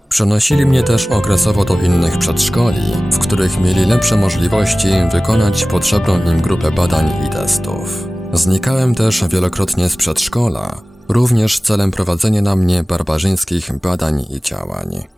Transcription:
0.51 0.69 F1 medium
0.51 0.71 E3 medium
0.51 0.91 F3 medium
0.51 0.91 C4 medium
0.51 1.11 C4 medium
0.51 0.92 E4 medium
0.51 0.83 A4 medium
0.51 0.93 A4 medium
0.72 0.97 F1 medium
0.72 1.31 E3 medium
0.82 1.13 B4 medium
0.91 1.12 F3 medium
0.91 1.51 A3 medium
0.91 1.13 C4 medium
0.91 1.12 E4 medium
0.91 1.10 A4 medium
1.11 1.29 F1 medium
1.11 1.71 C4 medium
1.11 1.31 C4 soft
1.11 1.32 E4 soft
1.11 1.32 A4 soft
1.11 1.74 C5 loud
1.31 1.49 F1 medium
1.31 2.12 E3 medium
1.31 1.71 F3 medium
1.31 1.71 C4 medium
1.31 1.73 E4 medium
1.31 1.73 A4 medium
1.52 1.69 E1 medium
1.52 1.92 A3 medium
1.71 1.89 F1 medium
1.71 2.11 F3 soft
1.71 2.17 C4 medium
1.71 2.12 C4 soft
1.71 2.13 E4 medium
1.71 1.93 A4 medium
1.71 2.13 A4 medium
1.91 2.09 F1 medium
1.91 2.17 A3 medium
1.91 2.48 G4 medium
2.11 2.29 G1 medium
2.11 2.32 G2 medium
2.11 2.32 D3 medium
2.11 3.72 F3 medium
2.11 2.33 F3 medium
2.11 2.33 G3 medium
2.11 2.32 B3 medium
2.11 2.71 F4 medium
2.11 2.31 G4 medium
2.32 2.58 G1 medium
2.32 2.50 F3 soft
2.32 2.51 G3 soft
2.32 2.91 B3 medium
2.32 2.53 B3 soft
2.32 2.52 G4 soft
2.51 2.92 F3 medium
2.51 2.93 G3 medium
2.51 2.93 B3 medium
2.51 2.62 C4 medium
2.51 2.94 G4 medium
2.62 3.11 D4 soft
2.72 2.89 G1 medium
2.72 3.31 F4 medium
2.92 3.09 G1 medium
2.92 3.32 G2 medium
2.92 3.33 D3 medium
2.92 3.31 F3 medium
2.92 3.33 G3 medium
2.92 3.77 B3 medium
2.92 3.33 B3 medium
2.92 3.35 G4 medium
3.12 3.29 F1 medium
3.12 3.52 D4 medium
3.32 3.50 G1 medium
3.32 3.72 F3 medium
3.32 3.73 G3 medium
3.32 3.74 B3 medium
3.32 3.72 F4 medium
3.32 3.74 G4 medium
3.53 3.70 G1 medium
3.53 3.77 D4 medium
3.72 3.89 A1 medium
3.72 3.93 A2 medium
3.72 5.33 E3 medium
3.72 3.93 E3 medium
3.72 3.93 G3 medium
3.72 3.92 C4 medium
3.72 4.32 G4 medium
3.72 3.91 G4 medium
3.91 4.18 A1 medium
3.91 4.52 A3 medium
3.91 4.13 C4 soft
3.91 4.12 G4 soft
3.91 4.29 D5 loud
3.95 4.13 G3 soft
4.12 4.33 E3 medium
4.12 4.33 G3 medium
4.12 4.72 C4 medium
4.12 4.33 C4 medium
4.12 4.31 G4 medium
4.32 4.50 A1 medium
4.32 4.53 G3 soft
4.32 4.53 C4 soft
4.32 4.52 G4 soft
4.32 4.92 G4 medium
4.52 4.70 A1 medium
4.52 4.93 A2 medium
4.52 4.92 E3 medium
4.52 4.93 G3 medium
4.52 5.32 A3 medium
4.52 4.94 C4 medium
4.52 4.95 G4 medium
4.52 4.90 E5 loud
4.73 4.90 G1 medium
4.73 5.12 C4 medium
4.91 5.09 A1 medium
4.91 5.32 E3 medium
4.91 5.33 G3 medium
4.91 5.34 C4 medium
4.91 5.33 G4 medium
4.91 5.29 E5 medium
4.96 5.34 G4 medium
5.13 5.30 F1 medium
5.13 5.37 C4 medium
5.32 5.50 E1 medium
5.32 5.73 E2 medium
5.32 5.73 B2 medium
5.32 5.71 E3 medium
5.32 5.73 G3 medium
5.32 5.52 B3 medium
5.32 5.74 D4 medium
5.32 5.74 E4 medium
5.32 5.92 G4 medium
5.32 5.63 B4 medium
5.52 5.78 E1 loud
5.52 6.12 B3 medium
5.62 5.90 C5 medium
5.71 6.12 E3 medium
5.71 6.13 G3 medium
5.71 6.32 D4 medium
5.71 6.14 D4 medium
5.76 6.14 E4 medium
5.92 6.09 E1 medium
5.92 6.51 G4 medium
5.92 6.68 D5 medium
6.12 6.30 E1 medium
6.12 6.53 E2 medium
6.12 6.53 B2 medium
6.12 6.51 E3 medium
6.12 6.53 G3 medium
6.12 6.94 B3 medium
6.12 6.55 D4 medium
6.12 6.54 E4 medium
6.32 6.49 E1 medium
6.32 6.72 D4 soft
6.52 6.69 E1 medium
6.52 6.93 E3 medium
6.52 6.98 G3 medium
6.52 7.00 D4 medium
6.52 6.62 F4 medium
6.56 6.94 E4 medium
6.62 6.96 G4 soft
6.72 6.89 F1 medium
6.72 7.00 D4 medium
6.86 11.62 G2 medium
6.86 11.60 F3 medium
6.93 11.60 G1 medium
6.93 11.64 D3 medium
6.93 11.65 F3 medium
6.93 11.64 B3 medium
6.93 11.60 G5 medium
6.98 11.66 G3 medium
6.98 11.68 B3 medium
6.98 11.68 D4 medium
7.03 11.69 G4 medium
7.07 11.71 G4 medium

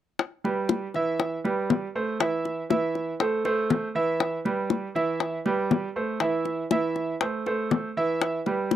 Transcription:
0.19 high bongo medium
0.44 0.86 G3 medium
0.44 0.86 G4 medium
0.44 0.86 B4 medium
0.44 high bongo soft
0.69 high bongo medium
0.94 1.36 E3 medium
0.94 1.36 E4 medium
0.94 1.36 E5 medium
0.94 high bongo soft
1.20 high bongo medium
1.44 1.86 G3 medium
1.44 1.86 G4 medium
1.44 1.86 B4 medium
1.44 high bongo soft
1.70 high bongo soft
1.70 low bongo medium
1.95 2.16 A3 medium
1.95 2.16 A4 medium
1.95 2.16 C5 medium
2.19 2.61 E3 medium
2.19 2.61 E4 medium
2.19 2.61 E5 medium
2.19 high bongo medium
2.45 high bongo soft
2.70 3.11 E3 medium
2.70 3.11 E4 medium
2.70 3.11 E5 medium
2.70 high bongo medium
2.95 high bongo soft
3.20 3.41 A3 medium
3.20 3.41 A4 medium
3.20 3.41 C5 medium
3.20 high bongo medium
3.45 3.86 A3 medium
3.45 3.86 A4 medium
3.45 3.86 C5 medium
3.45 high bongo soft
3.70 high bongo soft
3.70 low bongo medium
3.95 4.36 E3 medium
3.95 4.36 E4 medium
3.95 4.37 E5 medium
4.20 high bongo medium
4.45 4.86 G3 medium
4.45 4.86 G4 medium
4.45 4.87 B4 medium
4.45 high bongo soft
4.70 high bongo medium
4.95 5.36 E3 medium
4.95 5.36 E4 medium
4.95 5.37 E5 medium
4.95 high bongo soft
5.20 high bongo medium
5.46 5.87 G3 medium
5.46 5.87 G4 medium
5.46 5.87 B4 medium
5.46 high bongo soft
5.71 high bongo soft
5.71 low bongo medium
5.96 6.16 A3 medium
5.96 6.16 A4 medium
5.96 6.17 C5 medium
6.20 6.62 E3 medium
6.20 6.62 E4 medium
6.20 6.62 E5 medium
6.20 high bongo medium
6.45 high bongo soft
6.71 7.12 E3 medium
6.71 7.12 E4 medium
6.71 7.12 E5 medium
6.71 high bongo medium
6.96 high bongo soft
7.21 7.41 A3 medium
7.21 7.41 A4 medium
7.21 7.42 C5 medium
7.21 high bongo medium
7.46 7.87 A3 medium
7.46 7.87 A4 medium
7.46 7.88 C5 medium
7.46 high bongo soft
7.71 high bongo soft
7.71 low bongo medium
7.97 8.37 E3 medium
7.97 8.38 E4 medium
7.97 8.38 E5 medium
8.22 high bongo medium
8.46 8.76 G3 medium
8.46 8.76 G4 medium
8.46 8.76 B4 medium
8.46 high bongo soft
8.71 high bongo medium

